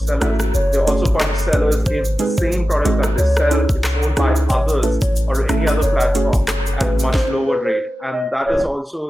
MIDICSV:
0, 0, Header, 1, 5, 480
1, 0, Start_track
1, 0, Tempo, 659341
1, 1357, Time_signature, 4, 2, 24, 8
1, 6298, End_track
2, 0, Start_track
2, 0, Title_t, "Soft synth lead"
2, 0, Program_c, 0, 80
2, 153, Note_on_c, 0, 76, 91
2, 260, Note_off_c, 0, 76, 0
2, 394, Note_on_c, 0, 73, 101
2, 747, Note_off_c, 0, 73, 0
2, 1113, Note_on_c, 0, 71, 74
2, 1220, Note_off_c, 0, 71, 0
2, 1354, Note_on_c, 0, 72, 117
2, 1461, Note_off_c, 0, 72, 0
2, 1597, Note_on_c, 0, 71, 89
2, 1702, Note_off_c, 0, 71, 0
2, 1728, Note_on_c, 0, 72, 85
2, 1812, Note_off_c, 0, 72, 0
2, 2073, Note_on_c, 0, 75, 82
2, 2180, Note_off_c, 0, 75, 0
2, 2312, Note_on_c, 0, 73, 106
2, 2666, Note_off_c, 0, 73, 0
2, 3272, Note_on_c, 0, 73, 105
2, 3379, Note_off_c, 0, 73, 0
2, 3517, Note_on_c, 0, 71, 80
2, 3622, Note_off_c, 0, 71, 0
2, 3651, Note_on_c, 0, 73, 67
2, 3734, Note_off_c, 0, 73, 0
2, 3996, Note_on_c, 0, 76, 88
2, 4102, Note_off_c, 0, 76, 0
2, 4236, Note_on_c, 0, 73, 104
2, 4588, Note_off_c, 0, 73, 0
2, 4956, Note_on_c, 0, 71, 79
2, 5062, Note_off_c, 0, 71, 0
2, 5196, Note_on_c, 0, 72, 112
2, 5301, Note_off_c, 0, 72, 0
2, 5436, Note_on_c, 0, 71, 90
2, 5542, Note_off_c, 0, 71, 0
2, 5570, Note_on_c, 0, 72, 84
2, 5653, Note_off_c, 0, 72, 0
2, 5916, Note_on_c, 0, 75, 86
2, 6022, Note_off_c, 0, 75, 0
2, 6157, Note_on_c, 0, 73, 117
2, 6298, Note_off_c, 0, 73, 0
2, 6298, End_track
3, 0, Start_track
3, 0, Title_t, "Synth pluck"
3, 0, Program_c, 1, 84
3, 153, Note_on_c, 1, 57, 77
3, 155, Note_on_c, 1, 61, 69
3, 156, Note_on_c, 1, 64, 72
3, 157, Note_on_c, 1, 66, 88
3, 263, Note_off_c, 1, 57, 0
3, 263, Note_off_c, 1, 61, 0
3, 264, Note_off_c, 1, 64, 0
3, 265, Note_off_c, 1, 66, 0
3, 633, Note_on_c, 1, 57, 74
3, 634, Note_on_c, 1, 61, 70
3, 636, Note_on_c, 1, 66, 69
3, 638, Note_on_c, 1, 68, 84
3, 743, Note_off_c, 1, 57, 0
3, 743, Note_off_c, 1, 61, 0
3, 744, Note_off_c, 1, 66, 0
3, 745, Note_off_c, 1, 68, 0
3, 1115, Note_on_c, 1, 57, 77
3, 1116, Note_on_c, 1, 61, 70
3, 1118, Note_on_c, 1, 66, 70
3, 1119, Note_on_c, 1, 68, 85
3, 1223, Note_off_c, 1, 57, 0
3, 1224, Note_off_c, 1, 61, 0
3, 1225, Note_off_c, 1, 66, 0
3, 1225, Note_off_c, 1, 68, 0
3, 1595, Note_on_c, 1, 56, 74
3, 1597, Note_on_c, 1, 60, 71
3, 1599, Note_on_c, 1, 63, 68
3, 1600, Note_on_c, 1, 68, 84
3, 1703, Note_off_c, 1, 56, 0
3, 1705, Note_off_c, 1, 60, 0
3, 1705, Note_off_c, 1, 63, 0
3, 1706, Note_off_c, 1, 68, 0
3, 2074, Note_on_c, 1, 56, 77
3, 2075, Note_on_c, 1, 60, 74
3, 2077, Note_on_c, 1, 63, 72
3, 2079, Note_on_c, 1, 66, 83
3, 2183, Note_off_c, 1, 56, 0
3, 2183, Note_off_c, 1, 60, 0
3, 2184, Note_off_c, 1, 63, 0
3, 2185, Note_off_c, 1, 66, 0
3, 2555, Note_on_c, 1, 61, 81
3, 2557, Note_on_c, 1, 63, 68
3, 2559, Note_on_c, 1, 64, 72
3, 2561, Note_on_c, 1, 68, 85
3, 2663, Note_off_c, 1, 61, 0
3, 2664, Note_off_c, 1, 63, 0
3, 2665, Note_off_c, 1, 64, 0
3, 2666, Note_off_c, 1, 68, 0
3, 3035, Note_on_c, 1, 61, 89
3, 3037, Note_on_c, 1, 63, 82
3, 3038, Note_on_c, 1, 64, 86
3, 3040, Note_on_c, 1, 68, 99
3, 3143, Note_off_c, 1, 61, 0
3, 3145, Note_off_c, 1, 63, 0
3, 3145, Note_off_c, 1, 64, 0
3, 3146, Note_off_c, 1, 68, 0
3, 3515, Note_on_c, 1, 57, 73
3, 3517, Note_on_c, 1, 61, 71
3, 3518, Note_on_c, 1, 64, 71
3, 3519, Note_on_c, 1, 69, 86
3, 3623, Note_off_c, 1, 57, 0
3, 3624, Note_off_c, 1, 61, 0
3, 3625, Note_off_c, 1, 64, 0
3, 3625, Note_off_c, 1, 69, 0
3, 3996, Note_on_c, 1, 57, 79
3, 3998, Note_on_c, 1, 61, 72
3, 3998, Note_on_c, 1, 64, 74
3, 4000, Note_on_c, 1, 69, 91
3, 4104, Note_off_c, 1, 57, 0
3, 4105, Note_off_c, 1, 61, 0
3, 4105, Note_off_c, 1, 64, 0
3, 4106, Note_off_c, 1, 69, 0
3, 4475, Note_on_c, 1, 57, 82
3, 4478, Note_on_c, 1, 61, 72
3, 4480, Note_on_c, 1, 66, 71
3, 4480, Note_on_c, 1, 68, 84
3, 4583, Note_off_c, 1, 57, 0
3, 4585, Note_off_c, 1, 61, 0
3, 4586, Note_off_c, 1, 66, 0
3, 4586, Note_off_c, 1, 68, 0
3, 4956, Note_on_c, 1, 57, 79
3, 4957, Note_on_c, 1, 61, 67
3, 4959, Note_on_c, 1, 66, 69
3, 4960, Note_on_c, 1, 68, 87
3, 5064, Note_off_c, 1, 57, 0
3, 5065, Note_off_c, 1, 61, 0
3, 5065, Note_off_c, 1, 66, 0
3, 5066, Note_off_c, 1, 68, 0
3, 6298, End_track
4, 0, Start_track
4, 0, Title_t, "808-style bass"
4, 0, Program_c, 2, 38
4, 0, Note_on_c, 2, 33, 109
4, 128, Note_off_c, 2, 33, 0
4, 155, Note_on_c, 2, 32, 88
4, 373, Note_off_c, 2, 32, 0
4, 394, Note_on_c, 2, 30, 100
4, 741, Note_off_c, 2, 30, 0
4, 768, Note_on_c, 2, 30, 93
4, 1086, Note_off_c, 2, 30, 0
4, 1116, Note_on_c, 2, 33, 94
4, 1333, Note_off_c, 2, 33, 0
4, 1355, Note_on_c, 2, 32, 101
4, 1573, Note_off_c, 2, 32, 0
4, 1732, Note_on_c, 2, 32, 91
4, 2048, Note_off_c, 2, 32, 0
4, 2075, Note_on_c, 2, 32, 93
4, 2293, Note_off_c, 2, 32, 0
4, 2314, Note_on_c, 2, 37, 108
4, 2661, Note_off_c, 2, 37, 0
4, 2689, Note_on_c, 2, 36, 100
4, 3006, Note_off_c, 2, 36, 0
4, 3036, Note_on_c, 2, 37, 97
4, 3253, Note_off_c, 2, 37, 0
4, 3276, Note_on_c, 2, 33, 108
4, 3622, Note_off_c, 2, 33, 0
4, 3653, Note_on_c, 2, 33, 113
4, 3969, Note_off_c, 2, 33, 0
4, 3997, Note_on_c, 2, 32, 96
4, 4214, Note_off_c, 2, 32, 0
4, 4237, Note_on_c, 2, 30, 101
4, 4582, Note_off_c, 2, 30, 0
4, 4609, Note_on_c, 2, 30, 88
4, 4927, Note_off_c, 2, 30, 0
4, 4957, Note_on_c, 2, 33, 96
4, 5174, Note_off_c, 2, 33, 0
4, 6298, End_track
5, 0, Start_track
5, 0, Title_t, "Drums"
5, 51, Note_on_c, 9, 82, 49
5, 124, Note_off_c, 9, 82, 0
5, 157, Note_on_c, 9, 37, 89
5, 157, Note_on_c, 9, 42, 76
5, 157, Note_on_c, 9, 82, 53
5, 229, Note_off_c, 9, 37, 0
5, 230, Note_off_c, 9, 42, 0
5, 230, Note_off_c, 9, 82, 0
5, 289, Note_on_c, 9, 37, 93
5, 290, Note_on_c, 9, 82, 85
5, 362, Note_off_c, 9, 37, 0
5, 362, Note_off_c, 9, 82, 0
5, 397, Note_on_c, 9, 82, 73
5, 469, Note_off_c, 9, 82, 0
5, 530, Note_on_c, 9, 82, 51
5, 603, Note_off_c, 9, 82, 0
5, 637, Note_on_c, 9, 42, 80
5, 637, Note_on_c, 9, 82, 57
5, 709, Note_off_c, 9, 42, 0
5, 709, Note_off_c, 9, 82, 0
5, 768, Note_on_c, 9, 36, 91
5, 772, Note_on_c, 9, 82, 74
5, 841, Note_off_c, 9, 36, 0
5, 845, Note_off_c, 9, 82, 0
5, 876, Note_on_c, 9, 37, 88
5, 876, Note_on_c, 9, 39, 90
5, 876, Note_on_c, 9, 82, 72
5, 949, Note_off_c, 9, 37, 0
5, 949, Note_off_c, 9, 39, 0
5, 949, Note_off_c, 9, 82, 0
5, 1010, Note_on_c, 9, 82, 50
5, 1083, Note_off_c, 9, 82, 0
5, 1114, Note_on_c, 9, 42, 67
5, 1114, Note_on_c, 9, 82, 50
5, 1115, Note_on_c, 9, 36, 93
5, 1186, Note_off_c, 9, 42, 0
5, 1186, Note_off_c, 9, 82, 0
5, 1188, Note_off_c, 9, 36, 0
5, 1252, Note_on_c, 9, 82, 80
5, 1325, Note_off_c, 9, 82, 0
5, 1355, Note_on_c, 9, 36, 112
5, 1355, Note_on_c, 9, 82, 73
5, 1427, Note_off_c, 9, 82, 0
5, 1428, Note_off_c, 9, 36, 0
5, 1490, Note_on_c, 9, 82, 62
5, 1562, Note_off_c, 9, 82, 0
5, 1595, Note_on_c, 9, 42, 71
5, 1595, Note_on_c, 9, 82, 54
5, 1667, Note_off_c, 9, 42, 0
5, 1667, Note_off_c, 9, 82, 0
5, 1728, Note_on_c, 9, 82, 72
5, 1731, Note_on_c, 9, 36, 109
5, 1801, Note_off_c, 9, 82, 0
5, 1804, Note_off_c, 9, 36, 0
5, 1836, Note_on_c, 9, 82, 76
5, 1908, Note_off_c, 9, 82, 0
5, 1971, Note_on_c, 9, 82, 47
5, 2044, Note_off_c, 9, 82, 0
5, 2078, Note_on_c, 9, 42, 74
5, 2078, Note_on_c, 9, 82, 53
5, 2151, Note_off_c, 9, 42, 0
5, 2151, Note_off_c, 9, 82, 0
5, 2209, Note_on_c, 9, 37, 92
5, 2210, Note_on_c, 9, 82, 89
5, 2282, Note_off_c, 9, 37, 0
5, 2283, Note_off_c, 9, 82, 0
5, 2316, Note_on_c, 9, 82, 72
5, 2389, Note_off_c, 9, 82, 0
5, 2450, Note_on_c, 9, 82, 52
5, 2451, Note_on_c, 9, 37, 98
5, 2523, Note_off_c, 9, 82, 0
5, 2524, Note_off_c, 9, 37, 0
5, 2557, Note_on_c, 9, 42, 81
5, 2557, Note_on_c, 9, 82, 59
5, 2629, Note_off_c, 9, 42, 0
5, 2629, Note_off_c, 9, 82, 0
5, 2688, Note_on_c, 9, 36, 91
5, 2692, Note_on_c, 9, 82, 78
5, 2761, Note_off_c, 9, 36, 0
5, 2765, Note_off_c, 9, 82, 0
5, 2796, Note_on_c, 9, 37, 85
5, 2796, Note_on_c, 9, 39, 86
5, 2796, Note_on_c, 9, 82, 74
5, 2869, Note_off_c, 9, 37, 0
5, 2869, Note_off_c, 9, 39, 0
5, 2869, Note_off_c, 9, 82, 0
5, 2931, Note_on_c, 9, 82, 48
5, 3004, Note_off_c, 9, 82, 0
5, 3035, Note_on_c, 9, 37, 91
5, 3035, Note_on_c, 9, 42, 69
5, 3035, Note_on_c, 9, 82, 48
5, 3107, Note_off_c, 9, 37, 0
5, 3108, Note_off_c, 9, 42, 0
5, 3108, Note_off_c, 9, 82, 0
5, 3173, Note_on_c, 9, 82, 79
5, 3245, Note_off_c, 9, 82, 0
5, 3275, Note_on_c, 9, 82, 80
5, 3277, Note_off_c, 9, 82, 0
5, 3277, Note_on_c, 9, 36, 110
5, 3277, Note_on_c, 9, 82, 70
5, 3349, Note_off_c, 9, 36, 0
5, 3350, Note_off_c, 9, 82, 0
5, 3411, Note_on_c, 9, 82, 63
5, 3413, Note_off_c, 9, 82, 0
5, 3413, Note_on_c, 9, 82, 57
5, 3486, Note_off_c, 9, 82, 0
5, 3517, Note_on_c, 9, 42, 71
5, 3517, Note_on_c, 9, 82, 51
5, 3590, Note_off_c, 9, 42, 0
5, 3590, Note_off_c, 9, 82, 0
5, 3650, Note_on_c, 9, 82, 76
5, 3652, Note_off_c, 9, 82, 0
5, 3652, Note_on_c, 9, 82, 70
5, 3653, Note_on_c, 9, 36, 104
5, 3725, Note_off_c, 9, 82, 0
5, 3726, Note_off_c, 9, 36, 0
5, 3757, Note_on_c, 9, 82, 73
5, 3758, Note_off_c, 9, 82, 0
5, 3758, Note_on_c, 9, 82, 71
5, 3831, Note_off_c, 9, 82, 0
5, 3893, Note_on_c, 9, 82, 51
5, 3966, Note_off_c, 9, 82, 0
5, 3998, Note_on_c, 9, 37, 87
5, 3999, Note_on_c, 9, 42, 77
5, 3999, Note_on_c, 9, 82, 55
5, 4071, Note_off_c, 9, 37, 0
5, 4072, Note_off_c, 9, 42, 0
5, 4072, Note_off_c, 9, 82, 0
5, 4130, Note_on_c, 9, 37, 97
5, 4131, Note_on_c, 9, 82, 85
5, 4133, Note_off_c, 9, 82, 0
5, 4133, Note_on_c, 9, 82, 76
5, 4203, Note_off_c, 9, 37, 0
5, 4205, Note_off_c, 9, 82, 0
5, 4237, Note_on_c, 9, 82, 71
5, 4239, Note_off_c, 9, 82, 0
5, 4239, Note_on_c, 9, 82, 75
5, 4312, Note_off_c, 9, 82, 0
5, 4371, Note_on_c, 9, 82, 53
5, 4372, Note_off_c, 9, 82, 0
5, 4372, Note_on_c, 9, 82, 52
5, 4445, Note_off_c, 9, 82, 0
5, 4477, Note_on_c, 9, 42, 81
5, 4477, Note_on_c, 9, 82, 59
5, 4550, Note_off_c, 9, 42, 0
5, 4550, Note_off_c, 9, 82, 0
5, 4609, Note_on_c, 9, 36, 99
5, 4613, Note_on_c, 9, 82, 73
5, 4614, Note_off_c, 9, 82, 0
5, 4614, Note_on_c, 9, 82, 75
5, 4682, Note_off_c, 9, 36, 0
5, 4686, Note_off_c, 9, 82, 0
5, 4718, Note_on_c, 9, 37, 91
5, 4718, Note_on_c, 9, 39, 90
5, 4718, Note_on_c, 9, 82, 68
5, 4791, Note_off_c, 9, 37, 0
5, 4791, Note_off_c, 9, 39, 0
5, 4791, Note_off_c, 9, 82, 0
5, 4851, Note_on_c, 9, 82, 61
5, 4924, Note_off_c, 9, 82, 0
5, 4955, Note_on_c, 9, 42, 70
5, 4955, Note_on_c, 9, 82, 51
5, 4957, Note_on_c, 9, 36, 94
5, 4958, Note_off_c, 9, 82, 0
5, 4958, Note_on_c, 9, 82, 46
5, 5028, Note_off_c, 9, 42, 0
5, 5029, Note_off_c, 9, 36, 0
5, 5031, Note_off_c, 9, 82, 0
5, 5092, Note_on_c, 9, 82, 78
5, 5165, Note_off_c, 9, 82, 0
5, 5196, Note_on_c, 9, 36, 101
5, 5196, Note_on_c, 9, 38, 86
5, 5269, Note_off_c, 9, 36, 0
5, 5269, Note_off_c, 9, 38, 0
5, 6298, End_track
0, 0, End_of_file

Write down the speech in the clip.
sellers. They also punish sellers if the same products that they sell is sold by others or any other platform at much lower rate, and that is also